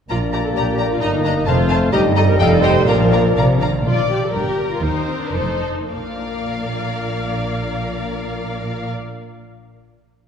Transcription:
0.09 A#1 A#2 A#3 D4 F4 D5 A#5
0.33 G4 D5 A#5
0.45 A4
0.55 A#1 A#2 G4 D5 A#5
0.78 D5 A#5
0.91 F4
1.01 G1 G2 D#4 D#5 A#5
1.24 D4 D#5 A#5
1.37 D#4
1.46 F1 F2 A3 C4 F4 C5 F5 A5
1.69 C5 F5 A5
1.92 G1 G2 G3 D#4 G4 D#5 A#5
2.16 A4 D#5 A#5
2.28 A#4
2.38 F1 F2 G3 D#4 A4 D#5 F5 G5
2.62 C5 D#5 F5 G5
2.86 A#1 A#2 F3 D4 A#4 D5 F5 A#5
3.12 D5 F5 A#5
3.36 A#1 C3 D5 F5 A#5
3.60 D3 D5 F5 A#5
3.75 D#3
3.85 A#1 A#2 F4 D5
4.10 G4
4.23 A4
4.33 G1 G2 G4 A#4
4.71 F4
4.81 D#2 D#4 C5
5.07 C4
5.21 D4
5.33 F1 F2 D#4 A4 C5
5.89 A#1 A#2 A#3 A#4 D5 F5

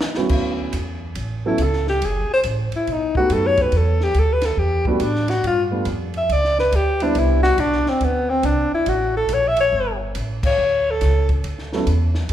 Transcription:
0.01 snare
0.15 D2 F#3 B3 C#4 E4 F#4, snare
0.29 D2, kick, crash
0.73 E2, kick, hi-hat pedal, ride
1.15 A1, kick, ride
1.46 F#3 B3 C#4 E4 A4
1.58 C#2, kick, hi-hat pedal, ride
1.63 A4
1.73 snare
1.87 G4, snare
2.02 F#1 G#4, kick, ride
2.29 muted upright bass stroke
2.33 C5
2.43 A1, kick, hi-hat pedal, ride
2.72 E4, muted upright bass stroke, ride
2.87 B1, kick, ride
2.92 D#4
3.15 A3 B3 D#4 F#4 G4, muted upright bass stroke, kick
3.30 F#2 A4, kick, hi-hat pedal, ride
3.47 C#5
3.57 kick, ride
3.62 B4
3.72 E2, kick, ride
3.77 A4
4.01 G4, snare
4.14 D2, kick, hi-hat pedal, ride
4.19 A4
4.33 B4
4.42 A4, snare, ride
4.57 E2 G4, kick
4.85 G3 A3 B3 D4 F#4, kick
5.00 A2 D4, kick, hi-hat pedal, ride
5.15 snare
5.28 F#4, snare, ride
5.44 G2 F4, kick, ride
5.71 G3 A3 B3 D4 F4
5.85 F2, kick, hi-hat pedal, ride
6.14 E5, ride
6.29 C#2 D5, kick, ride
6.44 snare
6.59 B4, snare
6.72 D2 G4, kick, hi-hat pedal, ride
7.00 G3 B3 C4 D4 E4, ride
7.15 C2 E4, kick, ride
7.43 F#4, snare
7.57 B1 D4, kick, hi-hat pedal, ride
7.72 snare
7.86 C4, muted upright bass stroke, snare
8.01 D2 B3, kick, ride
8.29 C4
8.43 C2 D4, kick, hi-hat pedal, ride
8.72 E4, muted upright bass stroke
8.86 A1 F#4, kick, ride
9.17 A4
9.29 A#1, kick, hi-hat pedal, ride
9.34 C#5
9.48 E5
9.57 C#5, ride
9.72 G1, kick
10.15 A1, kick, hi-hat pedal, ride
10.43 C#5, kick, crash
10.58 D2
10.91 A4
11.01 C#2, kick, snare, hi-hat pedal, ride
11.29 kick, ride
11.44 D2, kick, ride
11.59 snare
11.73 F#3 B3 C#4 E4 A4, snare
11.87 E2, kick, hi-hat pedal, ride
12.15 snare
12.29 F#2, kick, ride

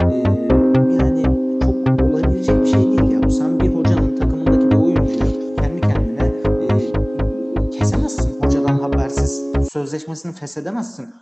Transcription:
0.00 F2 C4 F4 G#4 D#5
0.25 G2
0.50 C2 C4 D#4 G4 C5
0.74 C3
0.99 C2
1.24 C2
1.61 C2
1.86 C3
1.98 C2 C4 D#4 G4 C5
2.23 C#2
2.48 G#1 C4 D#4 G#4 C5
2.73 G#2
2.98 G#1
3.22 G#1
3.60 G#1
3.84 G#2
3.97 G#1
4.21 A#1
4.46 G#1 C4 D#4 G#4 C5
4.71 G#2
4.96 G#1
5.21 G#1
5.58 G#1
5.83 G#2
5.95 G#1
6.20 A#1 C4 D#4 G#4 C5
6.45 G#1 C4 D#4 G#4 C5
6.69 G#2
6.94 G#1
7.19 G#1
7.56 G#1
7.81 G#2
7.93 G#1
8.18 A#1
8.43 C#2 C#4 F4 G#4 C#5
8.68 C#3
8.92 C#2
9.17 C#2
9.54 C#2

